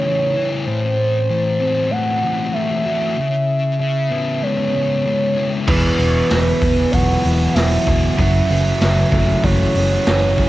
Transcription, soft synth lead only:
0.05 0.48 C#5 medium
0.65 1.92 C5 loud
1.91 2.55 F#5 loud
2.53 3.17 E5 loud
3.17 3.76 E5 loud
3.80 4.44 E5 loud
4.43 5.06 C#5 loud
5.06 5.50 C#5 loud
5.68 6.93 B4 loud
6.92 7.56 F#5 loud
7.54 8.18 E5 loud
8.19 8.77 E5 loud
8.81 9.45 E5 loud
9.43 10.06 C#5 loud
10.07 10.48 C#5 medium

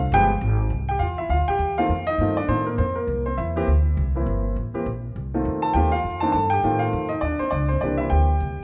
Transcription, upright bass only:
0.00 0.11 C2 loud
0.12 0.41 G1 loud
0.41 0.69 G#1 medium
0.70 0.99 C2 medium
0.99 1.29 E2 medium
1.29 1.40 D2 medium
1.39 1.48 C2 soft
1.49 1.58 A#1 medium
1.59 1.88 E2 medium
1.89 2.18 F2 medium
2.18 2.48 G2 medium
2.48 2.77 A2 medium
2.78 3.07 F2 medium
3.07 3.37 C2 medium
3.38 3.67 E2 medium
3.67 3.96 D2 medium
3.97 4.26 C2 medium
4.26 4.55 G1 medium
4.56 4.73 A1 medium
4.74 muted upright bass stroke soft
4.86 5.15 A#1 medium
5.16 5.44 C2 medium
5.45 5.74 F2 medium
5.74 6.03 D#2 medium
6.04 6.33 F2 medium
6.34 6.63 G2 medium
6.63 6.92 A2 medium
6.93 7.21 F2 medium
7.22 7.39 D#2 medium
7.40 muted upright bass stroke soft
7.52 7.81 C#2 medium
7.82 8.11 C2 medium
8.11 8.40 D2 medium
8.40 8.57 C2 medium
8.59 muted upright bass stroke soft

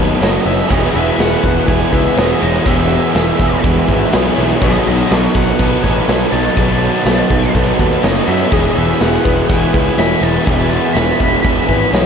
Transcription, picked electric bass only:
0.00 0.13 D#2 medium
0.21 0.37 F#1 medium
0.45 0.61 F#1 medium
0.71 0.86 E1 medium
0.95 1.10 E1 medium
1.19 1.35 E1 medium
1.44 1.59 E1 medium
1.68 1.84 E1 medium
1.93 2.08 C#2 medium
2.17 2.33 E1 medium
2.42 2.58 E1 loud
2.66 2.97 E1 loud
3.15 3.31 E1 medium
3.39 3.55 E1 medium
3.64 3.79 E1 loud
3.89 4.04 G#1 medium
4.13 4.29 B1 medium
4.38 4.53 B1 loud
4.62 4.77 B1 loud
4.87 5.02 B1 loud
5.11 5.26 B1 loud
5.35 5.51 B1 medium
5.60 5.75 B1 loud
5.84 5.99 A1 medium
6.08 6.24 B1 medium
6.33 6.48 B1 loud
6.57 6.88 B1 loud
7.06 7.21 B1 loud
7.30 7.46 B1 medium
7.55 7.70 B1 loud
7.79 7.95 D#2 medium
8.04 8.19 F#1 medium
8.28 8.43 F#2 loud
8.52 8.68 E1 medium
8.76 8.92 E1 medium
9.01 9.16 E1 loud
9.25 9.41 E1 medium
9.50 9.65 E1 loud
9.74 9.89 C#2 medium
9.98 10.13 E1 medium
10.21 10.37 E1 loud
10.47 10.78 E1 loud
10.95 11.11 E1 medium
11.20 11.36 E1 medium
11.44 11.60 E1 loud
11.69 11.84 G#1 medium
11.92 12.06 B1 medium

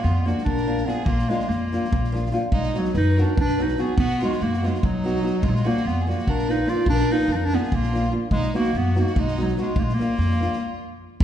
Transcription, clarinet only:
0.04 0.27 B3 medium
0.26 0.44 A#3 medium
0.45 0.87 D4 loud
0.86 1.07 B3 medium
1.05 1.30 A#3 loud
1.29 1.50 G#3 loud
1.48 2.32 A#3 medium
2.53 2.80 G#3 loud
2.78 2.96 F#3 medium
2.97 3.23 D#4 loud
3.21 3.39 D4 medium
3.41 3.63 D4 loud
3.62 3.84 D#4 medium
3.82 3.99 B3 loud
4.00 4.20 B3 loud
4.24 4.44 G#3 loud
4.43 4.68 A#3 loud
4.66 4.86 G#3 medium
4.85 5.46 F#3 loud
5.44 5.51 G#3 medium
5.49 5.57 F#3 medium
5.55 5.69 G#3 loud
5.67 5.89 A#3 loud
5.87 6.01 B3 loud
6.01 6.11 B3 medium
6.09 6.31 A#3 medium
6.29 6.52 D4 loud
6.51 6.71 D#4 loud
6.70 6.88 F4 loud
6.89 7.13 D4 loud
7.12 7.34 D#4 loud
7.32 7.37 D4 loud
7.32 7.46 D#4 medium
7.45 7.56 D4 loud
7.55 7.76 B3 loud
7.75 8.09 A#3 loud
8.32 8.53 G#3 loud
8.55 8.79 A#3 loud
8.77 8.98 B3 loud
9.00 9.21 A#3 medium
9.20 9.44 G#3 loud
9.43 9.59 F#3 medium
9.61 9.81 G#3 medium
9.79 9.96 G#3 medium
9.79 9.85 A#3 loud
9.94 10.83 A#3 loud

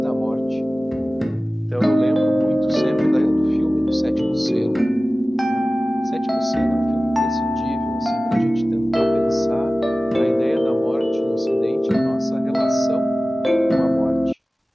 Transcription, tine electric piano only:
0.00 1.20 G3 soft
0.00 1.20 A3 soft
0.00 1.22 C4 soft
0.00 1.21 D4 soft
0.00 0.90 G4 soft
0.00 0.90 A4 soft
0.00 0.89 C5 medium
0.00 1.22 E5 medium
1.81 2.99 G3 soft
1.81 2.99 A3 soft
1.81 3.00 C4 soft
1.81 3.00 D#4 soft
1.81 2.10 D#5 medium
2.16 2.75 C5 medium
2.74 4.47 F#4 soft
2.74 4.18 A4 soft
2.74 4.45 D5 medium
3.00 4.77 F#3 soft
3.00 4.76 A3 soft
3.00 4.77 C4 soft
3.00 4.78 D#4 soft
3.88 4.43 C5 soft
4.19 4.64 A4 soft
4.48 4.94 F#4 soft
4.77 8.32 A3 soft
4.77 6.53 A#3 soft
4.77 8.33 C4 soft
4.77 8.33 F4 soft
5.39 5.93 G5 medium
6.29 6.54 E5 medium
6.54 8.31 A#3 soft
6.54 8.33 D4 soft
7.16 7.70 A5 medium
8.06 8.32 F5 medium
8.31 11.88 G3 soft
8.31 11.91 A#3 soft
8.31 11.93 D4 soft
8.36 10.14 E4 soft
8.94 10.14 G4 soft
8.94 10.56 A#4 medium
8.94 9.85 E5 medium
9.83 10.10 D5 medium
10.15 11.90 E4 soft
10.15 11.46 G4 soft
10.15 11.60 C5 medium
10.57 11.20 A#4 soft
11.01 11.72 A4 soft
11.47 12.10 G4 soft
11.89 13.70 G3 soft
11.89 13.70 A3 soft
11.93 13.71 C4 soft
11.93 12.54 E5 soft
12.55 13.09 E5 medium
12.61 12.63 D#5 medium
13.45 14.33 E4 soft
13.45 14.33 F4 soft
13.45 14.33 C5 medium
13.71 14.33 F3 soft
13.71 14.33 A3 soft
13.71 14.33 C4 soft
13.71 14.33 E5 soft

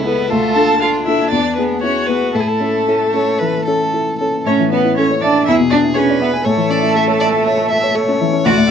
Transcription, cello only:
0.05 0.30 B3 medium
0.30 0.57 A3 medium
0.56 0.80 A4 medium
0.81 1.06 F4 medium
1.07 1.32 E4 medium
1.34 1.58 D4 soft
1.59 1.83 B3 medium
1.84 1.92 C#4 soft
2.09 2.37 B3 soft
2.35 3.93 A3 soft
4.45 4.70 C#4 medium
4.72 4.96 B3 medium
4.96 5.04 C#4 medium
5.22 5.46 D4 medium
5.47 5.55 E4 medium
5.72 5.80 D4 medium
5.96 6.21 C#4 medium
6.21 6.29 B3 medium
6.46 8.18 A3 medium
8.46 8.54 F#4 medium

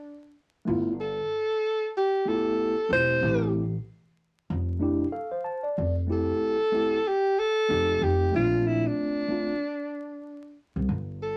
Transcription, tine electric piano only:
0.65 0.90 A3 medium
0.65 0.91 B3 medium
0.65 0.92 E4 medium
0.65 0.92 F4 medium
2.25 2.73 A3 medium
2.25 2.74 B3 medium
2.25 2.74 E4 medium
2.25 2.35 F4 medium
2.35 2.78 G4 medium
2.89 3.20 A3 medium
2.89 3.21 C4 medium
2.89 3.22 E4 medium
2.89 2.99 F4 medium
2.99 3.23 G4 medium
3.21 3.61 A3 medium
3.21 3.62 C4 medium
3.21 3.62 E4 medium
3.21 3.63 G4 medium
4.79 5.05 A3 medium
4.79 5.05 D4 medium
4.79 5.06 E4 medium
4.79 5.06 G4 medium
5.12 5.31 A4 medium
5.12 5.43 F5 medium
5.31 5.62 C5 medium
5.44 5.75 A5 medium
5.63 5.94 D5 medium
6.07 6.55 A3 medium
6.07 6.56 C4 medium
6.07 6.56 E4 medium
6.07 6.57 G4 medium
6.72 6.97 A3 medium
6.72 6.97 C4 medium
6.72 6.98 E4 medium
6.72 6.99 G4 medium
7.69 8.30 A3 medium
7.69 8.31 C4 medium
7.69 8.34 D#4 medium
7.69 8.35 G4 medium
8.31 9.23 A3 medium
8.31 9.23 C4 medium
8.31 9.24 D4 medium
8.31 9.25 F4 medium
9.28 9.53 A3 medium
9.28 9.53 C4 soft
9.28 9.54 D4 medium
9.28 9.54 F4 medium

